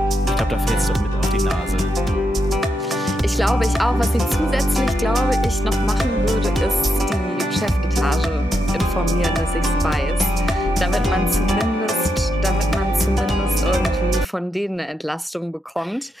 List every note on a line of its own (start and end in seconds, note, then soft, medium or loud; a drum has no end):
0.00 1.60 G1 medium
0.00 8.76 B2 medium
0.00 8.76 D3 medium
0.00 0.23 G3 loud
0.00 0.26 G3 medium
0.00 0.24 B3 medium
0.00 0.24 D4 medium
0.00 0.39 D4 medium
0.00 13.25 D4 medium
0.00 0.24 G4 loud
0.00 0.27 G4 loud
0.00 14.25 D5 medium
0.11 shaker medium
0.26 1.35 B2 medium
0.26 1.35 G3 medium
0.26 1.22 G3 medium
0.26 1.36 D4 medium
0.26 0.67 C5 loud
0.26 1.37 D5 medium
0.26 shaker soft
0.39 0.67 D4 medium
0.39 kick loud
0.39 snare medium
0.39 shaker soft
0.67 1.52 D4 loud
0.67 1.19 B4 loud
0.67 shaker medium
0.83 shaker soft
0.95 kick loud
0.95 shaker soft
1.23 2.07 G3 medium
1.23 1.49 G4 medium
1.23 low conga medium
1.23 shaker medium
1.39 shaker soft
1.50 2.63 D4 medium
1.50 1.80 F4 medium
1.50 kick loud
1.50 snare loud
1.50 shaker soft
1.67 2.30 G1 medium
1.67 2.04 G3 medium
1.67 2.04 B3 medium
1.67 2.05 D4 medium
1.67 2.05 G4 medium
1.78 2.06 G4 medium
1.78 low conga medium
1.78 shaker medium
1.96 4.18 F3 medium
1.96 shaker soft
2.06 2.47 G3 medium
2.06 2.51 G3 medium
2.06 2.48 B3 medium
2.06 2.48 D4 medium
2.06 3.71 G4 medium
2.06 2.48 G4 loud
2.06 kick loud
2.06 shaker soft
2.35 2.57 G1 medium
2.35 shaker medium
2.50 3.59 G3 medium
2.50 3.46 G3 loud
2.50 3.60 B3 medium
2.50 3.60 D4 medium
2.50 3.61 B4 medium
2.50 shaker soft
2.63 2.91 D4 medium
2.63 kick loud
2.63 snare loud
2.63 shaker soft
2.91 3.75 D4 loud
2.91 snare soft
2.91 shaker medium
3.07 low conga medium
3.07 shaker soft
3.19 4.05 B1 loud
3.19 kick loud
3.19 shaker soft
3.47 4.30 G3 medium
3.47 shaker medium
3.64 shaker soft
3.75 4.87 D4 medium
3.75 kick loud
3.75 snare loud
3.75 shaker soft
3.91 4.28 G3 medium
3.91 4.29 B3 medium
3.91 4.29 D4 medium
3.91 4.30 G4 medium
4.03 4.25 D2 loud
4.03 low conga medium
4.03 shaker medium
4.19 6.43 F3 medium
4.19 low conga medium
4.19 shaker soft
4.30 6.09 G1 medium
4.30 4.71 G3 medium
4.30 4.74 G3 medium
4.30 4.72 B3 medium
4.30 4.72 D4 medium
4.30 4.72 G4 loud
4.30 4.77 B4 loud
4.30 kick loud
4.30 shaker soft
4.60 shaker medium
4.74 5.83 G3 medium
4.74 5.70 G3 loud
4.74 5.84 B3 medium
4.74 5.85 D4 medium
4.74 5.17 F4 medium
4.74 shaker soft
4.78 5.85 B4 medium
4.87 5.15 D4 medium
4.87 kick loud
4.87 snare loud
4.87 shaker soft
5.15 5.99 D4 loud
5.15 5.68 G4 loud
5.15 shaker medium
5.32 shaker soft
5.44 kick loud
5.44 shaker soft
5.72 6.55 G3 medium
5.72 6.00 B4 loud
5.72 low conga medium
5.72 shaker medium
5.89 shaker soft
6.00 7.12 D4 medium
6.00 6.28 C5 loud
6.00 kick loud
6.00 snare loud
6.00 shaker soft
6.15 6.79 G1 medium
6.15 6.53 G3 medium
6.15 6.53 B3 medium
6.15 6.53 D4 medium
6.15 6.54 G4 medium
6.28 6.54 B4 loud
6.28 low conga medium
6.28 shaker medium
6.44 8.78 F3 medium
6.44 shaker soft
6.55 6.96 G3 medium
6.55 6.99 G3 medium
6.55 6.96 B3 medium
6.55 6.96 D4 medium
6.55 6.97 G4 loud
6.55 8.21 B4 loud
6.55 kick loud
6.55 shaker soft
6.84 7.05 G1 loud
6.84 shaker medium
6.98 7.93 G3 medium
6.98 8.68 G3 loud
6.98 7.94 B3 medium
6.98 7.94 D4 medium
6.98 shaker soft
7.02 7.95 B4 medium
7.12 7.40 D4 medium
7.12 kick loud
7.12 snare medium
7.12 shaker soft
7.40 9.08 D4 loud
7.40 snare soft
7.40 shaker medium
7.56 low conga medium
7.56 shaker soft
7.68 8.47 B1 medium
7.68 kick loud
7.68 shaker soft
7.95 8.08 G3 medium
7.95 8.08 B3 medium
7.95 9.83 B3 medium
7.95 8.09 D4 medium
7.95 8.09 G4 loud
7.95 shaker medium
8.11 8.77 G3 medium
8.11 8.77 B3 medium
8.11 8.78 D4 medium
8.11 8.79 G4 medium
8.11 shaker soft
8.24 kick loud
8.24 snare loud
8.24 shaker soft
8.52 8.74 F1 medium
8.52 low conga medium
8.52 shaker medium
8.68 8.85 G3 medium
8.68 low conga medium
8.68 shaker soft
8.80 10.57 F1 loud
8.80 13.25 F3 medium
8.80 11.03 G#3 medium
8.80 9.21 C4 medium
8.80 9.21 F4 medium
8.80 9.22 G#4 loud
8.80 9.21 G5 loud
8.80 kick loud
8.80 shaker soft
9.08 shaker medium
9.24 10.19 G3 loud
9.24 10.33 C4 medium
9.24 10.34 F4 medium
9.24 9.64 D5 loud
9.24 10.34 G#5 medium
9.24 udu loud
9.24 shaker soft
9.36 9.63 D4 medium
9.36 kick loud
9.36 snare medium
9.36 shaker soft
9.64 10.48 D4 loud
9.64 10.17 C5 loud
9.64 shaker medium
9.80 udu medium
9.80 shaker soft
9.92 kick loud
9.92 shaker soft
10.20 11.48 G3 medium
10.20 10.47 G#4 medium
10.20 low conga medium
10.20 shaker medium
10.37 shaker soft
10.48 11.60 D4 medium
10.48 10.75 G4 medium
10.48 kick loud
10.48 snare loud
10.48 shaker soft
10.65 11.27 F1 medium
10.65 11.02 C4 medium
10.65 11.02 F4 medium
10.65 11.03 G4 medium
10.77 low conga medium
10.77 shaker medium
10.93 12.79 B3 loud
10.93 shaker soft
11.04 13.28 G#3 medium
11.04 11.45 F4 medium
11.04 11.50 G#4 loud
11.04 11.45 G5 loud
11.04 kick loud
11.04 shaker soft
11.33 11.54 F1 loud
11.33 shaker medium
11.48 12.44 G3 loud
11.48 12.58 F4 medium
11.48 11.88 D5 loud
11.48 12.58 G#5 medium
11.48 udu medium
11.48 shaker soft
11.61 11.88 D4 medium
11.61 kick loud
11.61 snare medium
11.61 shaker soft
11.88 12.72 D4 loud
11.88 12.46 C5 loud
11.88 snare soft
11.88 shaker medium
12.05 low conga medium
12.05 udu medium
12.05 shaker soft
12.17 13.02 G#1 loud
12.17 kick loud
12.17 shaker soft
12.45 13.34 G3 medium
12.45 12.72 G#4 medium
12.45 shaker medium
12.61 shaker soft
12.73 13.85 D4 medium
12.73 12.99 G4 medium
12.73 kick loud
12.73 snare loud
12.73 shaker soft
12.89 13.26 C4 medium
12.89 13.26 F4 medium
12.89 13.27 G4 medium
13.01 13.22 C2 loud
13.01 low conga medium
13.01 shaker medium
13.17 14.25 B3 loud
13.17 low conga medium
13.17 shaker soft
13.28 14.25 G#1 loud
13.28 14.25 C3 medium
13.28 14.25 D#3 medium
13.28 14.25 G#3 medium
13.28 13.69 C4 medium
13.28 13.70 D#4 medium
13.28 13.67 G#4 loud
13.28 13.70 G#5 loud
13.28 kick loud
13.28 shaker soft
13.57 shaker medium
13.66 13.73 D5 medium
13.72 14.25 D#3 medium
13.72 14.25 G3 loud
13.72 14.25 C4 medium
13.72 14.11 C5 loud
13.72 14.25 C5 medium
13.72 udu medium
13.72 shaker soft
13.85 14.13 D4 medium
13.85 kick medium
13.85 snare loud
13.85 shaker soft
14.13 14.25 D4 loud
14.13 14.25 B4 medium
14.13 shaker medium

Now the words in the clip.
ich glaube, da fällst ja. du mit auf die Nase. Ich glaube, ich auch. Was sie zusätzlich, glaube ich, noch machen würde, ist die Chefetage informieren, dass ich es weiß, damit mhm. man zumindest, damit man zumindest irgendwie von denen eine Entlastung bekommt.